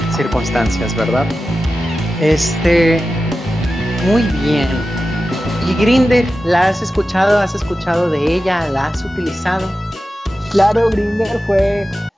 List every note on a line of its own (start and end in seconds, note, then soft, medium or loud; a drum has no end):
0.00 0.15 A1 medium
0.00 0.15 A2 medium
0.00 0.16 E3 medium
0.00 0.38 E5 loud
0.16 muted distorted electric guitar stroke medium
0.16 muted picked electric bass stroke soft
0.32 0.63 A1 loud
0.32 0.65 A2 loud
0.32 0.65 E3 loud
0.32 0.65 A3 loud
0.32 1.95 C#6 loud
0.32 kick loud
0.32 ride loud
0.66 0.81 F#2 loud
0.66 0.81 F#3 loud
0.66 0.82 C#4 loud
0.66 kick loud
0.66 ride medium
0.82 0.98 A1 medium
0.82 0.99 A2 medium
0.82 0.99 E3 medium
0.98 1.14 A1 medium
0.98 1.16 A2 medium
0.98 1.16 E3 medium
0.98 ride medium
1.15 1.31 A1 medium
1.15 1.33 A2 medium
1.15 1.33 E3 medium
1.30 muted distorted electric guitar stroke medium
1.30 snare loud
1.30 ride loud
1.48 1.64 A1 medium
1.48 1.65 A2 medium
1.48 1.65 E3 medium
1.64 1.96 E2 loud
1.64 1.97 E3 loud
1.64 1.98 B3 loud
1.64 1.98 E4 loud
1.64 kick loud
1.64 ride medium
1.98 2.13 A1 medium
1.98 2.13 A2 medium
1.98 2.15 E3 medium
1.98 ride medium
2.14 muted picked electric bass stroke soft
2.14 muted distorted electric guitar stroke medium
2.31 2.62 A1 loud
2.31 2.63 A2 loud
2.31 2.63 E3 loud
2.31 2.64 A3 loud
2.31 kick medium
2.31 ride medium
2.63 2.79 F#2 loud
2.63 2.79 F#3 loud
2.63 2.80 C#4 loud
2.63 kick loud
2.63 ride medium
2.79 2.95 A1 medium
2.79 2.95 A2 medium
2.79 2.96 E3 medium
2.96 3.12 A1 medium
2.96 3.11 A2 medium
2.96 3.11 E3 medium
2.96 ride medium
3.12 3.30 A1 medium
3.12 3.27 A2 medium
3.12 3.30 E3 medium
3.28 muted distorted electric guitar stroke medium
3.28 snare loud
3.28 ride loud
3.44 3.62 A1 medium
3.44 3.60 A2 medium
3.44 3.59 E3 medium
3.60 3.76 E3 medium
3.60 3.77 B3 loud
3.60 kick loud
3.64 3.79 E2 loud
3.64 3.99 A5 loud
3.64 ride medium
3.77 4.26 B1 loud
3.77 4.27 B2 medium
3.77 4.27 F#3 medium
3.77 4.28 B3 medium
3.98 4.30 G#5 loud
3.98 ride medium
4.28 4.61 A1 medium
4.28 4.61 A2 loud
4.28 4.61 E3 loud
4.28 4.62 A3 loud
4.28 5.33 F#5 loud
4.28 kick loud
4.28 ride loud
4.62 4.79 F#2 loud
4.62 4.77 F#3 loud
4.62 4.77 C#4 medium
4.62 kick loud
4.62 ride medium
4.78 4.95 A1 medium
4.78 4.94 A2 medium
4.78 4.95 E3 medium
4.95 5.11 A1 medium
4.95 5.11 A2 medium
4.95 5.11 E3 medium
4.95 ride medium
5.12 5.28 A1 medium
5.12 5.25 A2 medium
5.12 5.29 E3 medium
5.26 5.99 E5 medium
5.26 muted distorted electric guitar stroke medium
5.26 muted picked electric bass stroke soft
5.31 snare medium
5.44 5.61 A1 loud
5.44 5.61 A2 medium
5.44 5.60 E3 medium
5.44 snare medium
5.61 5.77 E2 loud
5.61 5.76 E3 loud
5.61 5.77 B3 loud
5.77 6.24 B1 loud
5.77 6.27 B2 medium
5.77 6.27 F#3 medium
5.77 6.27 B3 medium
5.77 mid tom medium
5.97 mid tom loud
6.11 floor tom medium
6.28 6.91 A1 medium
6.28 6.93 C#5 medium
6.28 kick medium
6.28 closed hi-hat medium
6.62 closed hi-hat medium
6.95 7.26 F#2 medium
6.95 7.61 C#5 medium
6.95 kick loud
6.95 closed hi-hat medium
7.28 7.59 A1 medium
7.28 closed hi-hat loud
7.61 7.92 A1 medium
7.61 7.95 E5 medium
7.61 kick medium
7.61 closed hi-hat medium
7.93 8.25 A1 medium
7.93 8.26 C#5 medium
7.93 closed hi-hat medium
8.27 8.59 C#5 medium
8.27 kick loud
8.27 snare loud
8.27 closed hi-hat medium
8.59 8.91 A1 medium
8.59 8.91 E5 medium
8.59 closed hi-hat medium
8.94 9.56 E2 medium
8.94 9.28 F#5 medium
8.94 kick loud
8.94 closed hi-hat medium
9.26 9.90 E5 medium
9.26 closed hi-hat loud
9.59 9.90 A1 medium
9.59 closed hi-hat medium
9.92 muted picked electric bass stroke soft
9.92 closed hi-hat medium
9.96 10.28 C#5 medium
10.25 10.89 A1 medium
10.25 10.70 E5 medium
10.25 kick loud
10.25 closed hi-hat medium
10.58 closed hi-hat medium
10.75 10.78 F#5 medium
10.75 10.94 G#5 medium
10.92 11.23 F#2 medium
10.92 11.27 A5 medium
10.92 kick loud
10.92 closed hi-hat medium
11.24 11.56 A1 medium
11.24 closed hi-hat medium
11.29 11.60 A5 loud
11.59 11.90 A1 medium
11.59 11.94 G#5 loud
11.59 kick medium
11.59 closed hi-hat medium
11.91 12.09 A1 medium
11.91 12.09 F#5 medium
11.91 closed hi-hat medium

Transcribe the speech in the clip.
circunstancias, ¿verdad? Este, muy bien. ¿Y Grinder, la has escuchado? ¿Has escuchado de ella? ¿La has utilizado? Claro, Grinder fue,